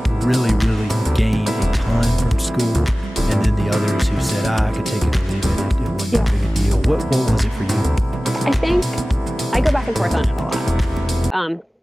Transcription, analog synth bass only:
X:1
M:4/4
L:1/16
Q:"Swing 16ths" 1/4=106
K:Ddor
V:1 name="Analog synth bass" clef=bass
z3 A,,, z2 A,, D,, z3 E,,,4- E,,, | z3 D,, z2 D,,, G,, z4 z C,, z2 | z3 D,, z2 D,,, G,, z3 A,,,4- A,,, | z3 A,,, z2 A,, D,, z4 z G,,, z2 |
z3 A,,, z2 A,, D,, z3 E,,,4- E,,, |]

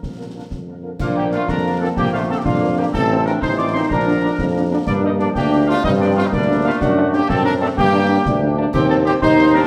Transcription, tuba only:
X:1
M:6/8
L:1/8
Q:3/8=124
K:Bb
V:1 name="Tuba" clef=bass
B,,,3 F,,3 | B,,,3 F,,3 | B,,,3 F,,3 | A,,,3 A,,,3 |
B,,,3 F,,3 | G,,3 D,,3 | G,,3 D,,3 | ^F,,3 F,,3 |
G,,3 D,,3 | E,,3 E,,3 |]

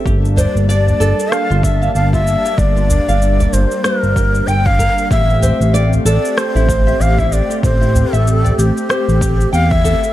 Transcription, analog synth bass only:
X:1
M:4/4
L:1/16
Q:"Swing 16ths" 1/4=95
K:Gdor
V:1 name="Analog synth bass" clef=bass
G,,,3 G,,,3 G,,, z2 G,,,3 G,,,3 z | G,,,3 G,,,3 G,,, z2 G,,,3 G,,,3 z | A,,,3 A,,,3 A,,, z2 A,,,3 A,,,3 z | A,,,3 A,,,3 A,,, z2 A,,,3 E,,3 z |]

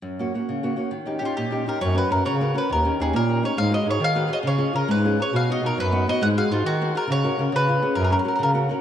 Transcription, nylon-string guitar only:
X:1
M:6/8
L:1/8
Q:3/8=136
K:F#
V:1 name="Nylon-string guitar"
F,, [A,CF] [A,CF] C, [A,CF] [A,CF] | D, [CD=G] [CDG] A,, [CDG] [CDG] | F, [CFA] [CFA] C, [CFA] [CFA] | D, [CD=G] [CDG] A, [CDG] [CDG] |
G, [FGB] [FGB] D, [FGB] [FGB] | C, [CEG] [CEG] G, [CEG] [CEG] | B,, [B,DF] [B,DF] F, [B,DF] [B,DF] | G, [FG^B] [FGB] D, [FGB] [FGB] |
C, [CFA] [CFA] C, [CEG] [CEG] | F, [CFA] [CFA] C, [CFA] [CFA] |]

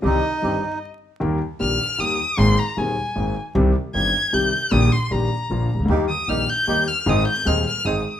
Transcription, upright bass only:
X:1
M:3/4
L:1/16
Q:1/4=154
K:Cm
V:1 name="Upright bass" clef=bass
C,,3/2 z2 z/2 G,,,3/2 z6 z/2 | [K:Eb] E,,3/2 z2 z/2 B,,,3/2 z2 z/2 E,,3/2 z2 z/2 | A,,,3/2 z2 z/2 E,,3/2 z2 z/2 A,,,3/2 z2 z/2 | C,,3/2 z2 z/2 G,,,3/2 z2 z/2 C,,3/2 z2 z/2 |
B,,,3/2 z2 z/2 B,,,3/2 z2 z/2 B,,,3/2 z C,,/2 _D,,/2 =D,,/2 | E,,3/2 z2 z/2 B,,,3/2 z2 z/2 E,,3/2 z2 z/2 | A,,,3/2 z2 z/2 E,,3/2 z2 z/2 A,,,3/2 z2 z/2 |]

